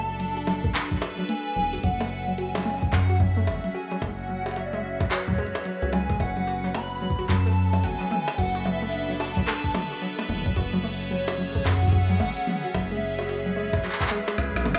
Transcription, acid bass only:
0, 0, Header, 1, 2, 480
1, 0, Start_track
1, 0, Key_signature, 3, "minor"
1, 0, Tempo, 545455
1, 1616, Time_signature, 4, 2, 24, 8
1, 13012, End_track
2, 0, Start_track
2, 0, Title_t, "Acid bass"
2, 0, Program_c, 0, 38
2, 0, Note_on_c, 0, 30, 100
2, 616, Note_off_c, 0, 30, 0
2, 1375, Note_on_c, 0, 28, 84
2, 1566, Note_off_c, 0, 28, 0
2, 1616, Note_on_c, 0, 30, 100
2, 2537, Note_off_c, 0, 30, 0
2, 2575, Note_on_c, 0, 42, 99
2, 3056, Note_on_c, 0, 30, 96
2, 3069, Note_off_c, 0, 42, 0
2, 3165, Note_off_c, 0, 30, 0
2, 3536, Note_on_c, 0, 30, 105
2, 4456, Note_off_c, 0, 30, 0
2, 5124, Note_on_c, 0, 37, 93
2, 5416, Note_off_c, 0, 37, 0
2, 5456, Note_on_c, 0, 30, 104
2, 6377, Note_off_c, 0, 30, 0
2, 6415, Note_on_c, 0, 42, 97
2, 6896, Note_on_c, 0, 30, 101
2, 6909, Note_off_c, 0, 42, 0
2, 7004, Note_off_c, 0, 30, 0
2, 7375, Note_on_c, 0, 30, 97
2, 8296, Note_off_c, 0, 30, 0
2, 9056, Note_on_c, 0, 28, 84
2, 9247, Note_off_c, 0, 28, 0
2, 9295, Note_on_c, 0, 30, 103
2, 10216, Note_off_c, 0, 30, 0
2, 10255, Note_on_c, 0, 42, 99
2, 10735, Note_on_c, 0, 30, 100
2, 10748, Note_off_c, 0, 42, 0
2, 10844, Note_off_c, 0, 30, 0
2, 11216, Note_on_c, 0, 30, 102
2, 12137, Note_off_c, 0, 30, 0
2, 12656, Note_on_c, 0, 37, 95
2, 12765, Note_off_c, 0, 37, 0
2, 12805, Note_on_c, 0, 35, 94
2, 12897, Note_on_c, 0, 30, 107
2, 12910, Note_off_c, 0, 35, 0
2, 13005, Note_off_c, 0, 30, 0
2, 13012, End_track
0, 0, End_of_file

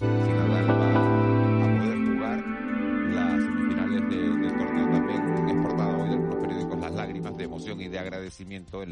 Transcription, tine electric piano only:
0, 0, Header, 1, 2, 480
1, 0, Start_track
1, 0, Key_signature, 1, "minor"
1, 0, Tempo, 500000
1, 7868, End_track
2, 0, Start_track
2, 0, Title_t, "Tine electric piano"
2, 0, Program_c, 0, 4
2, 0, Control_c, 0, 64, 127
2, 0, Note_on_c, 0, 45, 87
2, 0, Note_on_c, 0, 60, 81
2, 0, Note_on_c, 0, 62, 79
2, 0, Note_on_c, 0, 64, 76
2, 0, Note_on_c, 0, 67, 76
2, 0, Note_on_c, 0, 71, 93
2, 457, Note_off_c, 0, 45, 0
2, 459, Note_off_c, 0, 60, 0
2, 461, Note_off_c, 0, 62, 0
2, 463, Note_off_c, 0, 64, 0
2, 465, Note_off_c, 0, 67, 0
2, 467, Note_off_c, 0, 71, 0
2, 650, Note_on_c, 0, 45, 86
2, 653, Note_on_c, 0, 60, 74
2, 657, Note_on_c, 0, 62, 77
2, 660, Note_on_c, 0, 64, 74
2, 664, Note_on_c, 0, 67, 78
2, 668, Note_on_c, 0, 71, 92
2, 857, Note_off_c, 0, 45, 0
2, 858, Note_off_c, 0, 60, 0
2, 861, Note_off_c, 0, 62, 0
2, 862, Note_off_c, 0, 64, 0
2, 864, Note_off_c, 0, 67, 0
2, 866, Note_off_c, 0, 71, 0
2, 903, Note_on_c, 0, 45, 75
2, 906, Note_on_c, 0, 60, 70
2, 909, Note_on_c, 0, 62, 68
2, 913, Note_on_c, 0, 64, 73
2, 917, Note_on_c, 0, 67, 73
2, 921, Note_on_c, 0, 71, 89
2, 1512, Note_off_c, 0, 45, 0
2, 1513, Note_off_c, 0, 60, 0
2, 1515, Note_off_c, 0, 62, 0
2, 1517, Note_off_c, 0, 64, 0
2, 1518, Note_off_c, 0, 67, 0
2, 1520, Note_off_c, 0, 71, 0
2, 1673, Control_c, 0, 64, 0
2, 7868, End_track
0, 0, End_of_file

